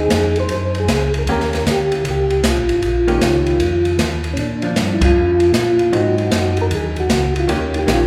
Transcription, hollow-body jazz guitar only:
0.00 0.80 C4 medium
0.00 0.80 D#4 medium
1.29 2.36 A#3 medium
1.29 2.36 C#4 medium
1.29 2.36 G4 medium
3.08 3.57 D#3 medium
3.08 3.57 A#3 medium
3.08 3.58 C#4 medium
3.08 3.58 G4 medium
4.63 5.13 F3 soft
4.63 5.13 D4 medium
5.92 7.01 F#3 medium
5.92 7.02 C4 medium
5.92 7.02 D#4 medium
7.48 7.86 D#3 medium
7.48 7.86 A#3 soft
7.48 7.87 C#4 medium
7.48 7.87 G4 medium
7.87 8.07 D#3 medium
7.87 8.07 A#3 medium
7.87 8.07 C#4 medium
7.87 8.07 G4 medium

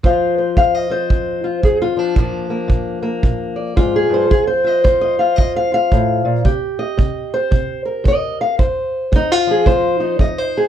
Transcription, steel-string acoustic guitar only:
0.03 0.53 F2 medium
0.03 1.96 F3 soft
0.03 0.89 F4 soft
0.03 0.37 C5 soft
0.03 0.57 F5 soft
0.38 0.90 C5 soft
0.57 1.06 F2 medium
0.57 0.74 F5 medium
0.74 1.46 D#5 medium
0.90 1.44 F4 soft
0.90 1.99 C5 medium
1.10 1.60 F2 medium
1.44 1.64 F4 soft
1.63 2.13 F2 medium
1.63 1.81 G#4 medium
1.82 2.17 F4 medium
1.97 2.17 F3 soft
1.97 3.59 D4 medium
2.16 2.66 A#2 medium
2.16 6.45 F3 soft
2.16 2.49 A#3 soft
2.50 3.01 A#3 soft
2.68 3.18 A#2 medium
3.03 3.76 A#3 soft
3.24 3.73 A#2 medium
3.56 4.13 D5 soft
3.76 4.09 G#2 medium
3.76 4.30 F4 medium
3.96 4.29 G#4 medium
4.09 4.30 G2 medium
4.14 4.31 C5 medium
4.30 4.80 F2 medium
4.30 4.47 G#4 medium
4.47 4.83 C5 medium
4.64 5.17 F4 soft
4.64 5.00 D#5 medium
4.84 5.34 F2 medium
4.84 5.56 C5 medium
5.01 5.19 D#5 medium
5.19 5.71 F4 soft
5.19 5.36 F5 medium
5.36 5.88 F2 medium
5.36 5.55 D#5 medium
5.56 5.73 F5 medium
5.72 6.43 F4 soft
5.72 6.45 F5 medium
5.92 6.25 A2 medium
6.25 6.45 A#2 medium
6.45 6.94 C3 medium
6.45 8.56 G4 soft
6.79 7.32 D#5 medium
6.97 7.47 C3 medium
7.34 7.85 C5 medium
7.51 8.01 C3 medium
7.85 8.57 A#4 soft
8.04 8.54 C3 medium
8.08 8.40 D#5 medium
8.41 8.59 F5 medium
8.59 9.08 F2 medium
8.59 9.66 C5 soft
9.12 9.45 F3 medium
9.12 9.32 D#4 medium
9.32 9.99 F4 medium
9.47 10.19 F3 soft
9.51 9.67 G#4 medium
9.66 10.15 C3 medium
9.66 10.20 C5 loud
10.00 10.68 D#4 soft
10.20 10.68 F3 medium
10.20 10.38 D#5 medium
10.38 10.68 C5 medium
10.57 10.68 G#4 medium

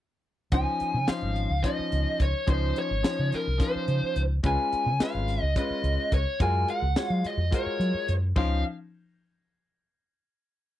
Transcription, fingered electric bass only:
0.52 0.64 C#2 medium
0.81 muted fingered electric bass stroke soft
0.94 1.06 C#3 medium
1.08 muted fingered electric bass stroke soft
1.22 1.45 G#1 medium
1.50 1.62 C#2 medium
1.79 muted fingered electric bass stroke soft
1.93 2.04 C#2 medium
2.20 2.32 C#2 medium
2.48 2.71 C#2 medium
2.91 3.02 G#1 medium
3.05 muted fingered electric bass stroke soft
3.19 3.30 C#3 medium
3.34 muted fingered electric bass stroke soft
3.47 3.58 C2 medium
3.75 muted fingered electric bass stroke soft
3.88 4.00 C#3 medium
4.02 muted fingered electric bass stroke soft
4.16 4.39 C#2 medium
4.43 4.55 C#2 loud
4.73 muted fingered electric bass stroke soft
4.86 4.98 C#3 medium
5.00 muted fingered electric bass stroke soft
5.14 5.37 G#1 medium
5.42 5.54 C#2 medium
5.70 muted fingered electric bass stroke soft
5.84 5.95 C#2 medium
6.12 6.24 C#2 medium
6.40 6.63 F#2 medium
6.82 6.94 C#2 medium
6.96 muted fingered electric bass stroke soft
7.10 7.22 F#3 medium
7.25 muted fingered electric bass stroke soft
7.37 7.49 F2 medium
7.66 muted fingered electric bass stroke soft
7.80 7.91 F#3 medium
7.94 muted fingered electric bass stroke soft
8.09 8.31 F#2 medium
8.36 8.62 C#2 medium

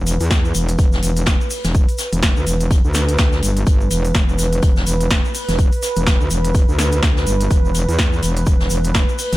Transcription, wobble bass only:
0.00 0.18 E1 medium
0.20 0.53 E2 medium
0.55 0.77 E1 loud
0.79 1.01 E1 loud
1.03 1.38 E1 medium
1.64 1.86 E1 medium
2.12 2.34 E1 medium
2.37 2.45 D2 medium
2.47 2.82 E1 loud
2.85 3.17 D2 medium
3.19 3.41 D2 loud
3.43 3.65 G1 medium
3.67 3.89 G1 medium
3.91 4.13 E1 medium
4.15 4.61 E1 loud
4.63 4.85 E1 medium
4.87 5.22 E1 medium
5.49 5.70 E1 loud
5.97 6.18 E1 medium
6.21 6.29 D2 loud
6.31 6.66 E1 loud
6.68 7.01 D2 medium
7.03 7.25 D2 loud
7.27 7.49 G1 loud
7.51 7.86 E1 loud
7.88 8.21 E2 loud
8.23 8.45 E1 medium
8.47 8.69 E1 loud
8.71 9.06 E1 loud
9.33 9.37 E1 medium

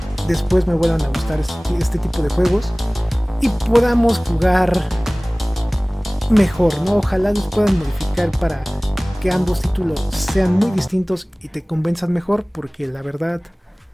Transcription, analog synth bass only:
0.02 0.15 G1 medium
0.18 0.31 G1 loud
0.34 0.48 G1 medium
0.51 0.64 A1 loud
0.67 0.80 A1 medium
0.83 0.97 A1 medium
0.99 1.13 A1 medium
1.16 1.29 A2 loud
1.32 1.45 A1 medium
1.48 1.62 E2 medium
1.65 1.78 A1 medium
1.81 1.95 A1 loud
1.97 2.11 A1 medium
2.14 2.27 A1 medium
2.30 2.43 A1 medium
2.47 2.60 A1 loud
2.62 2.76 A1 medium
2.79 2.92 A1 medium
2.95 3.09 A1 medium
3.12 3.25 A1 loud
3.28 3.41 A1 medium
3.44 3.57 A1 medium
3.60 3.74 A1 medium
3.77 3.90 A2 loud
3.93 4.06 A1 medium
4.09 4.23 E2 medium
4.26 4.39 A1 medium
4.42 4.55 A1 loud
4.58 4.71 A1 medium
4.74 4.88 A1 loud
4.91 5.04 A1 medium
5.07 5.21 A1 loud
5.23 5.37 A1 medium
5.40 5.53 A1 medium
5.56 5.69 A1 medium
5.72 5.86 G1 loud
5.89 6.02 G1 medium
6.05 6.18 G1 medium
6.21 6.35 G1 medium
6.38 6.51 G2 loud
6.54 6.67 G1 medium
6.70 6.84 D2 medium
6.87 7.00 G1 medium
7.03 7.16 G1 loud
7.19 7.32 G1 medium
7.35 7.49 G1 loud
7.52 7.65 G1 medium
7.68 7.81 G1 loud
7.84 7.98 G1 medium
8.01 8.14 G1 medium
8.17 8.30 G1 medium
8.34 8.47 G1 loud
8.49 8.63 G1 medium
8.66 8.79 G1 medium
8.82 8.95 G1 medium
8.99 9.12 G2 loud
9.15 9.28 G1 medium
9.31 9.44 D2 medium
9.47 9.61 G1 medium
9.64 9.77 G1 loud
9.80 9.93 G1 medium
9.96 10.10 G1 loud
10.12 10.26 G1 medium
10.29 10.42 G1 loud
10.45 10.59 G2 medium
10.61 10.75 G2 medium
10.78 10.88 D2 medium

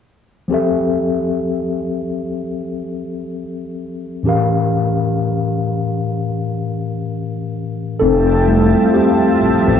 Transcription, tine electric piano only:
0.48 4.20 F3 medium
0.48 4.21 C4 medium
0.48 4.22 G4 medium
0.52 4.22 A4 medium
0.52 4.23 E5 medium
4.23 7.95 A2 medium
4.23 7.96 E3 medium
4.23 7.96 C#4 medium
4.23 7.97 G4 medium
4.27 7.98 A#4 medium
4.27 7.98 F5 medium
8.00 8.91 C4 medium
8.00 8.97 A4 loud
8.48 9.79 G3 medium
8.48 9.79 A3 medium
8.48 9.79 E4 medium
8.94 9.79 C4 medium
8.94 9.79 G4 medium

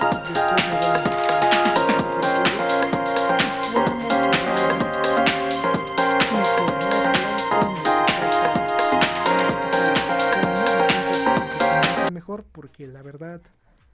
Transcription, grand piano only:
0.01 0.14 F4 medium
0.01 0.14 G#4 medium
0.01 0.14 D#5 medium
0.01 0.14 A#5 medium
0.35 0.68 F4 medium
0.35 0.68 G#4 medium
0.35 0.68 D#5 medium
0.35 0.68 G5 medium
0.72 0.93 F4 medium
0.72 0.93 G#4 medium
0.72 0.93 D#5 medium
0.72 0.93 F5 loud
1.06 1.39 F4 medium
1.06 1.39 G#4 medium
1.06 1.39 D#5 medium
1.06 1.39 F5 loud
1.42 1.73 F4 medium
1.42 1.73 G#4 medium
1.42 1.73 D#5 medium
1.42 1.73 G#5 medium
1.76 2.20 C#4 loud
1.76 2.20 A#4 medium
1.76 2.20 C5 medium
1.76 2.20 A#5 loud
2.23 2.56 C#4 medium
2.23 2.56 A#4 medium
2.23 2.56 C5 medium
2.23 2.56 G5 medium
2.59 2.80 C#4 medium
2.59 2.80 A#4 medium
2.59 2.80 C5 medium
2.59 2.80 F5 medium
2.93 3.26 C#4 medium
2.93 3.26 A#4 medium
2.93 3.26 C5 medium
2.93 3.26 F5 medium
3.29 3.62 C#4 medium
3.29 3.62 A#4 medium
3.29 3.62 C5 medium
3.29 3.62 G5 medium
3.76 3.88 C#4 medium
3.76 3.88 G4 medium
3.76 3.88 C5 medium
3.76 3.88 A#5 medium
4.10 4.43 C#4 medium
4.10 4.43 G4 medium
4.10 4.43 C5 medium
4.10 4.43 F5 medium
4.46 4.68 C#4 medium
4.46 4.68 G4 medium
4.46 4.68 C5 medium
4.46 4.68 D#5 medium
4.80 5.14 C#4 medium
4.80 5.14 G4 medium
4.80 5.14 C5 medium
4.80 5.14 D#5 loud
5.17 5.49 C#4 medium
5.17 5.49 G4 medium
5.17 5.50 C5 medium
5.17 5.49 F5 medium
5.64 5.76 C#4 medium
5.64 5.76 A#4 medium
5.64 5.76 C5 medium
5.64 5.76 C6 medium
5.98 6.31 C#4 medium
5.98 6.31 A#4 medium
5.98 6.31 C5 medium
5.98 6.31 G5 loud
6.34 6.55 C#4 medium
6.34 6.55 A#4 medium
6.34 6.55 C5 medium
6.34 6.55 F5 medium
6.68 7.01 C#4 medium
6.68 7.01 A#4 medium
6.68 7.01 C5 medium
6.68 7.01 F5 loud
7.04 7.37 C#4 medium
7.04 7.37 A#4 medium
7.04 7.37 C5 medium
7.04 7.37 G5 medium
7.51 7.64 F4 medium
7.51 7.64 G#4 medium
7.51 7.64 D#5 medium
7.51 7.64 A#5 medium
7.85 8.18 F4 medium
7.85 8.18 G#4 medium
7.85 8.18 D#5 medium
7.85 8.18 G5 loud
8.22 8.43 F4 medium
8.22 8.43 G#4 medium
8.22 8.43 D#5 medium
8.22 8.43 F5 medium
8.55 8.89 F4 medium
8.55 8.89 G#4 medium
8.55 8.89 D#5 medium
8.55 8.89 F5 loud
8.92 9.23 F4 medium
8.92 9.23 G#4 medium
8.92 9.23 D#5 medium
8.92 9.23 G#5 medium
9.26 9.70 C#4 loud
9.26 9.70 A#4 medium
9.26 9.70 C5 medium
9.26 9.70 A#5 loud
9.73 10.06 C#4 medium
9.73 10.06 A#4 medium
9.73 10.06 C5 medium
9.73 10.06 G5 medium
10.09 10.30 C#4 medium
10.09 10.30 A#4 medium
10.09 10.30 C5 medium
10.09 10.30 F5 loud
10.43 10.76 C#4 medium
10.43 10.76 A#4 medium
10.43 10.76 C5 medium
10.43 10.76 F5 loud
10.79 11.12 C#4 medium
10.79 11.12 A#4 medium
10.79 11.12 C5 medium
10.79 11.12 G5 medium
11.26 11.39 C#4 medium
11.26 11.39 G4 medium
11.26 11.39 C5 medium
11.26 11.39 A#5 medium
11.60 11.93 C#4 medium
11.60 11.93 G4 medium
11.60 11.93 C5 medium
11.60 11.93 F5 loud
11.97 12.09 C#4 medium
11.97 12.09 G4 medium
11.97 12.09 C5 medium
11.97 12.09 D#5 medium

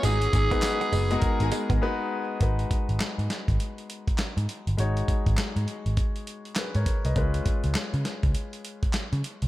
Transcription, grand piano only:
0.51 0.86 G#3 medium
0.51 0.86 B3 medium
0.51 0.86 D#4 medium
0.51 0.87 F#4 medium
0.51 0.87 B4 loud
1.11 1.53 G#3 loud
1.11 1.53 B3 medium
1.11 1.54 D#4 medium
1.11 1.54 F#4 medium
1.11 1.16 G#4 medium
1.19 1.57 A#4 loud
1.82 2.20 G#3 loud
1.82 2.20 B3 loud
1.82 2.20 D#4 loud
1.82 2.20 F#4 loud
1.82 2.20 B4 loud
2.40 4.74 G#3 medium
2.40 4.74 D#4 medium
2.40 4.75 F#4 medium
2.40 4.75 B4 medium
4.77 6.53 G#3 medium
4.77 6.53 D#4 medium
4.77 6.53 F#4 medium
4.77 6.25 C#5 medium
6.57 6.75 G#4 medium
6.57 6.74 B4 medium
6.76 7.04 A#4 medium
6.76 7.03 C#5 medium
7.06 7.17 B4 medium
7.06 7.33 D#5 medium
7.16 9.48 G#3 medium
7.16 9.48 C#4 medium
7.16 9.48 F4 medium
7.16 9.48 B4 medium

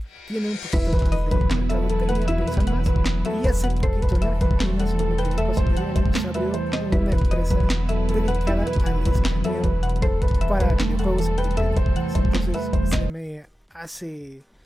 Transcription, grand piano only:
0.73 0.89 E4 medium
0.93 1.29 B4 medium
1.31 1.47 B4 medium
1.70 1.86 A4 medium
1.90 2.06 A4 medium
2.09 2.25 B4 medium
2.29 2.44 E4 medium
2.47 2.84 B4 medium
2.87 3.03 B4 medium
3.26 3.41 A4 medium
3.45 3.81 B4 medium
3.82 3.99 A4 medium
4.02 4.39 B4 medium
4.41 4.57 B4 medium
4.80 4.96 A4 medium
5.00 5.15 A4 medium
5.18 5.34 B4 medium
5.37 5.54 A4 medium
5.57 5.93 C5 medium
5.96 6.12 C5 medium
6.35 6.51 B4 medium
6.54 6.90 C5 medium
6.92 7.08 E4 medium
7.12 7.48 B4 medium
7.51 7.67 B4 medium
7.89 8.05 A4 medium
8.09 8.25 A4 medium
8.28 8.44 B4 medium
8.48 8.64 E4 medium
8.66 9.03 B4 medium
9.06 9.22 B4 medium
9.45 9.61 A4 medium
9.64 10.00 B4 medium
10.02 10.18 A4 medium
10.22 10.58 B4 medium
10.61 10.77 B4 medium
10.99 11.15 A4 medium
11.19 11.35 A4 medium
11.38 11.54 B4 medium
11.57 11.73 A4 medium
11.77 12.13 C5 medium
12.15 12.31 C5 medium
12.55 12.70 B4 medium
12.73 13.10 C5 medium

